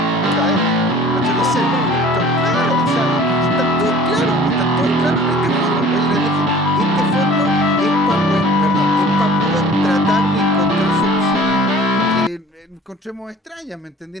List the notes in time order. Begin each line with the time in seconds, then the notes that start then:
Already playing: A2 E3 A3 G5
0.23 G2 D3 G3
0.55 A2 E3 A3
0.89 E2 B2
1.21 E2 B2 A5
1.41 B5
1.55 E2 C#3 A#5
1.74 A5
1.86 E2 B2 G5
2.05 E5
2.20 E2 B2 G5
2.37 E5
2.53 E2 B2 D5
2.70 B4
2.86 E2 C#3 D5
3.18 E2 B2 E5
3.51 E2 B2
3.84 E2 B2
4.17 E2 C#3
4.50 E2 B2
4.83 E2 B2
5.16 E2 B2
5.49 E2 C#3
5.82 E2 B2
6.14 G2 D3
6.47 G2 D3 A5
6.65 B5
6.80 G2 E3 A5
6.98 A5
7.12 G2 D3 G5
7.31 E5
7.44 G2 D3 G5
7.62 E5
7.77 G2 D3 D5
7.95 B4
8.10 G2 E3 D5
8.43 G2 D3 B4
8.75 G2 D3
9.07 G2 D3
9.40 G2 E3
9.73 G2 D3
10.05 G2 D3 B5
10.23 A5
10.37 G2 D3 G5
10.54 E5
10.70 G2 E3 D5
10.88 B4
11.03 G2 D3 A4
11.20 G4
11.35 C3 G3 E4
11.68 C3 G3 E4
12.00 C3 A3